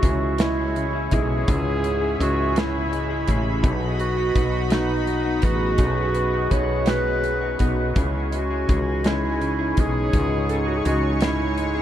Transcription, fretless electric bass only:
0.03 1.08 C#2 medium
1.13 1.46 B1 medium
1.48 2.16 C#2 loud
2.20 3.24 C#2 loud
3.29 3.62 A1 medium
3.63 4.31 B1 loud
4.36 5.39 B1 loud
5.43 5.77 A1 medium
5.79 6.47 B1 loud
6.52 7.56 B1 medium
7.60 7.94 B1 medium
7.96 8.65 C#2 medium
8.69 9.74 C#2 medium
9.78 10.12 B1 medium
10.14 10.82 C#2 loud
10.86 11.82 C#2 loud

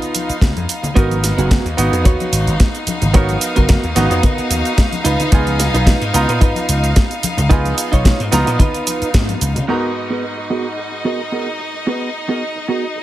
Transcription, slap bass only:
0.29 muted slap bass stroke soft
0.41 0.52 C#2 medium
0.57 0.65 F2 medium
0.96 1.31 G#1 medium
1.38 1.56 F#1 medium
1.65 1.74 D#2 loud
1.78 1.88 G#1 medium
1.92 2.05 F2 loud
2.05 2.15 D#2 medium
2.32 2.42 G#1 medium
2.47 2.56 G#1 medium
2.87 muted slap bass stroke soft
3.02 3.35 G#1 medium
3.58 3.75 F#1 medium
3.84 3.92 D#2 medium
3.96 4.06 G#1 medium
4.11 4.19 F2 loud
4.38 muted slap bass stroke soft
4.50 4.61 D#2 medium
5.05 5.15 C#2 medium
5.32 5.67 C#2 medium
5.74 5.92 B1 medium
6.02 6.10 G#2 loud
6.14 6.24 C#2 medium
6.29 6.41 A#2 loud
6.41 6.52 G#2 loud
6.69 6.79 C#2 medium
6.83 6.92 C#2 medium
7.23 muted slap bass stroke soft
7.38 7.71 C#2 loud
7.93 8.11 B1 medium
8.20 8.29 G#2 loud
8.32 8.42 C#2 medium
8.47 8.56 A#2 loud
9.02 muted slap bass stroke soft
9.14 9.34 G#2 loud
9.41 9.57 C#2 medium
9.56 9.65 C#3 medium

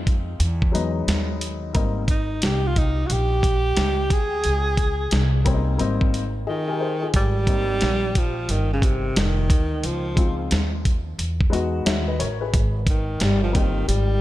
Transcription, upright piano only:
0.00 0.34 F3 medium
0.00 0.35 G#3 medium
0.00 0.35 C4 medium
0.00 0.36 D#4 medium
0.72 1.69 F#3 medium
0.72 1.69 G#3 medium
0.72 1.70 B3 medium
0.72 1.71 D#4 medium
1.73 2.01 G3 medium
1.73 2.01 A#3 medium
1.73 2.02 C4 medium
1.73 2.02 D#4 medium
5.44 5.76 G3 medium
5.44 5.77 A#3 medium
5.44 5.78 C4 medium
5.44 5.55 C#4 medium
5.54 5.79 D#4 medium
5.77 6.21 G3 medium
5.77 6.21 A#3 medium
5.77 6.22 C4 medium
5.77 6.22 D#4 medium
6.47 6.68 F4 soft
6.47 6.68 G#4 medium
6.47 6.67 D#5 medium
6.68 6.80 G4 medium
6.68 6.80 A#4 medium
6.68 7.11 G#5 medium
6.80 7.01 G#4 medium
6.80 7.01 C5 medium
7.02 7.35 F4 soft
7.02 7.34 G#4 medium
7.46 7.89 G3 medium
7.46 7.90 A#3 medium
7.46 7.90 C4 medium
7.46 7.91 D#4 medium
10.16 10.59 G#3 medium
10.16 10.60 C4 medium
10.16 10.60 D#4 medium
10.16 10.61 F4 medium
11.50 12.02 G#3 medium
11.50 12.03 B3 medium
11.50 12.03 D#4 medium
11.50 12.04 F#4 medium
11.86 12.07 C#5 medium
11.86 12.07 E5 medium
12.07 12.19 B4 medium
12.07 12.19 D#5 medium
12.20 12.41 A#4 medium
12.20 12.40 C#5 medium
12.41 12.74 G#4 soft
12.41 12.73 B4 medium
13.53 13.80 A#3 medium
13.53 13.81 C4 medium
13.53 13.81 D#4 medium
13.53 13.82 G4 medium

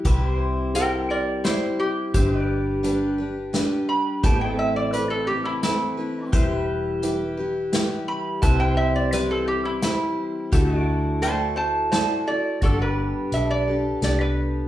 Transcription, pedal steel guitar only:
0.06 2.13 G4 medium
0.06 0.27 B4 medium
0.06 2.14 E5 medium
0.27 2.13 C5 medium
2.15 4.22 G4 medium
2.15 2.36 C5 medium
2.15 2.42 E5 medium
2.36 4.23 B4 medium
2.42 4.23 D5 medium
4.24 4.45 B3 medium
4.24 4.49 G4 medium
4.24 4.51 D5 medium
4.45 6.32 C4 medium
4.45 6.31 A4 medium
4.51 6.33 E5 medium
6.33 8.41 G4 medium
6.33 6.55 C5 medium
6.33 8.42 E5 medium
6.55 8.42 B4 medium
8.43 10.51 G4 medium
8.43 8.64 B4 medium
8.43 10.52 E5 medium
8.64 10.51 C5 medium
10.53 10.73 G4 medium
10.53 12.61 A4 medium
10.53 10.80 E5 medium
10.73 12.60 F#4 medium
10.80 12.61 D5 medium
12.63 12.83 F#4 medium
12.63 12.89 A4 medium
12.63 14.68 D5 medium
12.83 14.68 G4 medium
12.89 14.68 B4 medium

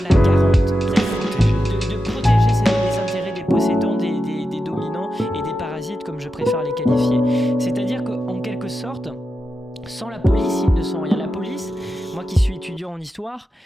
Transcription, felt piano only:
0.10 3.45 F#3 medium
0.10 3.45 C#4 medium
0.10 3.46 E4 medium
0.14 3.47 G#4 medium
0.14 3.47 B4 medium
2.25 2.63 G#5 medium
2.66 3.46 C#5 medium
3.48 6.83 F#3 medium
3.48 6.84 C#4 medium
3.48 6.84 E4 medium
3.53 6.86 A3 medium
3.53 6.85 G#5 medium
6.85 10.21 B2 medium
6.85 10.21 B3 medium
6.85 10.22 D4 medium
6.90 10.23 A4 medium
6.90 10.23 C#5 medium
10.24 12.77 F#3 medium
10.24 12.77 C#4 medium
10.24 12.77 E4 medium
10.29 12.77 G#4 medium
10.29 12.77 A4 medium

